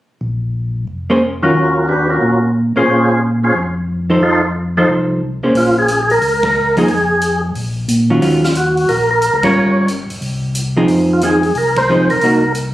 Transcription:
0.21 tonewheel organ A#1
0.87 tonewheel organ F1
1.10 hollow-body jazz guitar A#3 C#4 G#4 C5
1.42 hollow-body jazz guitar D#3 F#3 C#4 F4, tonewheel organ C#4 F4 F#4 A#4
1.54 tonewheel organ D#2
1.88 tonewheel organ D4 F#4 G4 B4
2.09 tonewheel organ C#4 F4 F#4 A#4
2.21 tonewheel organ A#2
2.76 tonewheel organ A#2 C#4 F4 G#4 C5, hollow-body jazz guitar A#3 C#4 G#4 C5
2.87 tonewheel organ A#2
3.43 tonewheel organ C#4 F4 G#4 C5
3.55 tonewheel organ F2
4.10 hollow-body jazz guitar F3 D#4 A4 C5
4.21 tonewheel organ F2 D#4 F4 A4 C5
4.77 hollow-body jazz guitar F3 D#4 A4 C5, tonewheel organ D#4 F4 A4 C5
4.88 tonewheel organ C2
5.43 tonewheel organ C2, hollow-body jazz guitar A#3 C#4 G#4 C5
5.55 tonewheel organ A#1 F4, open hi-hat
5.79 tonewheel organ G#4
5.88 closed hi-hat
6.03 tonewheel organ G#4
6.10 tonewheel organ A#4, open hi-hat
6.22 tonewheel organ C#2, open hi-hat
6.43 tonewheel organ A#4, kick, ride
6.77 hollow-body jazz guitar F3 A#3 D#4 G#4, tonewheel organ G#4, open hi-hat
6.88 tonewheel organ F2 G#4, open hi-hat
7.21 closed hi-hat
7.55 tonewheel organ A#1, open hi-hat
7.88 tonewheel organ A#2, closed hi-hat
8.10 hollow-body jazz guitar D#3 F#3 C#4 F4
8.21 tonewheel organ D#2, hollow-body jazz guitar D#3 F#3 C#4 F4, open hi-hat
8.44 tonewheel organ F4, snare
8.55 tonewheel organ F#4, closed hi-hat
8.77 open hi-hat
8.89 tonewheel organ A#1 A#4, open hi-hat
9.11 tonewheel organ A#4
9.22 closed hi-hat
9.33 tonewheel organ C#2 A#4
9.43 tonewheel organ G#1 C#5, hollow-body jazz guitar G3 C#4 F4 A#4, kick, ride
9.54 tonewheel organ G1
9.88 closed hi-hat
10.10 tonewheel organ G1, open hi-hat
10.21 tonewheel organ C2, open hi-hat
10.55 closed hi-hat
10.77 hollow-body jazz guitar F3 C4 D#4 G#4
10.88 tonewheel organ F2, open hi-hat
11.13 tonewheel organ F4
11.21 hollow-body jazz guitar F3 C4 D#4 G#4, tonewheel organ G#4, closed hi-hat
11.43 open hi-hat
11.55 tonewheel organ C2 A#4, open hi-hat
11.76 tonewheel organ C5, kick, ride
11.89 hollow-body jazz guitar F3 C4 D#4 G#4
12.10 tonewheel organ C2 A#4, open hi-hat
12.21 tonewheel organ C2, hollow-body jazz guitar A#3 D#4 F#4, open hi-hat
12.55 closed hi-hat

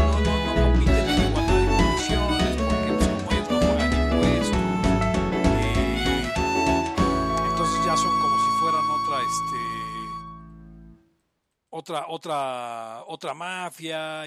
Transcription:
Already playing: upright bass D2, hollow-body jazz guitar G#3, fiddle C#5
0.13 hollow-body jazz guitar G#3, fiddle B4, ride
0.25 upright bass C#2, hollow-body jazz guitar E3 G#3 B3 E4 G#4, kick, ride
0.44 honky-tonk piano G#3 B3 E4 G#4 B4
0.55 upright bass B1, hollow-body jazz guitar E3 G#3 B3 E4 G#4, hi-hat pedal
0.75 snare
0.86 upright bass A1, hollow-body jazz guitar C#3 E3 A3 C#4 F#4, fiddle E5, kick, crash
1.06 hollow-body jazz guitar D4, fiddle F#5
1.17 upright bass G#1, hollow-body jazz guitar C#3 E3 A3 C#4 F#4, fiddle F#5, kick, snare, hi-hat pedal, ride
1.36 hollow-body jazz guitar E4, fiddle G#5, ride
1.47 upright bass F#1, hollow-body jazz guitar C#3 E3 A3 C#4 F#4, fiddle A5, kick, ride
1.66 honky-tonk piano A3 C#4 E4 F#4 A4, hollow-body jazz guitar F#4, fiddle A5
1.78 upright bass A1, hollow-body jazz guitar C#3 E3 A3 C#4 F#4, fiddle B5, kick, snare, hi-hat pedal, ride
1.97 hollow-body jazz guitar D#4, fiddle F#5, muted upright bass stroke, ride
2.09 upright bass B1, hollow-body jazz guitar B2 F#3 A3 D#4 F#4, kick, ride
2.27 hollow-body jazz guitar D#4, fiddle F#5
2.39 upright bass C#2, hollow-body jazz guitar B2 F#3 A3 B3 D#4 F#4, fiddle D#5, kick, snare, hi-hat pedal, ride
2.58 hollow-body jazz guitar A3, fiddle C#5, ride
2.70 upright bass D#2, hollow-body jazz guitar B2 F#3 A3 D#4 F#4, kick, ride
2.88 honky-tonk piano A3 B3 D#4 F#4 A4
3.00 upright bass F#2, hollow-body jazz guitar B2 F#3 A3 D#4 F#4, kick, snare, hi-hat pedal, ride
3.19 ride
3.30 upright bass E2, hollow-body jazz guitar E3 G#3 B3 D4 G#4, fiddle B4, kick, ride
3.48 hollow-body jazz guitar B3, fiddle D5
3.61 upright bass D2, hollow-body jazz guitar E3 B3 D4 G#4, kick, snare, hi-hat pedal, ride
3.79 hollow-body jazz guitar B3, fiddle E5, ride
3.90 upright bass C#2, hollow-body jazz guitar E3 B3 D4 G#4, kick, ride
4.10 honky-tonk piano G#3 B3 D4 E4 G#4, hollow-body jazz guitar B3, fiddle D5
4.21 upright bass B1, hollow-body jazz guitar E3 B3 D4 G#4, kick, snare, hi-hat pedal, ride
4.41 hollow-body jazz guitar G#3, fiddle B4, muted upright bass stroke
4.51 upright bass A1, hollow-body jazz guitar C#3 E3 F#3 A3 C#4 F#4, fiddle A4, kick, ride
4.83 upright bass G#1, hollow-body jazz guitar C#3 E3 A3 C#4 F#4, kick, snare, hi-hat pedal, ride
5.01 electric slide guitar E5, ride
5.13 upright bass F#1, hollow-body jazz guitar C#3 E3 A3 C#4 F#4, electric slide guitar C#5, kick, ride
5.32 honky-tonk piano A3 C#4 E4 F#4 A4, fiddle A4, electric slide guitar B4, muted upright bass stroke
5.43 upright bass G#1, hollow-body jazz guitar C#3 E3 A3 C#4 F#4, electric slide guitar A4, kick, snare, hi-hat pedal, ride
5.62 fiddle C#5, ride
5.75 upright bass A1, hollow-body jazz guitar C#3 E3 A3 C#4 F#4, fiddle E5, kick, ride
5.95 fiddle F#5
6.05 hollow-body jazz guitar C#3 E3 A3 C#4 F#4, kick, hi-hat pedal, ride
6.24 fiddle E5, ride
6.36 upright bass E2, hollow-body jazz guitar C#3 E3 A3 C#4 F#4, fiddle A5, kick, ride
6.55 honky-tonk piano C#4 E4 F#4 A4
6.66 hollow-body jazz guitar C#3 E3 A3 C#4 F#4, kick, hi-hat pedal, ride
6.86 ride
6.96 upright bass A1, honky-tonk piano A2 A3 C#4 F#4 B4, hollow-body jazz guitar A2 C#3 E3 A3 C#4, fiddle C#6, snare, floor tom, open hi-hat
7.01 hollow-body jazz guitar F#4
7.29 honky-tonk piano E5
7.36 honky-tonk piano G#5
7.45 honky-tonk piano B5
7.54 honky-tonk piano E6
7.64 honky-tonk piano G#6
7.75 honky-tonk piano B6
7.87 honky-tonk piano E7

